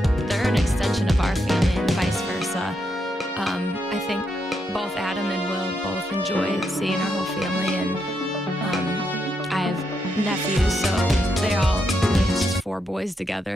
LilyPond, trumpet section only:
\new Staff \with { instrumentName = "Trumpet section" } { \time 4/4 \key fis \major \tempo 4 = 114 r2. r8 fis'8~ | fis'4 ais'4 ais'4 gis'4 | fis'4 eis'2~ eis'8 d''8~ | d''8 r8 cis''4 cis''4 a'4 |
fis'2. r4 | fis''8. eis''8. dis''4 cis''4. | }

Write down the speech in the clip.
they're an extension of our family and vice versa. Um, I think both Adam and Will both enjoy seeing our whole family, and um, I have nephews, so they all. I mean, it's just four boys together.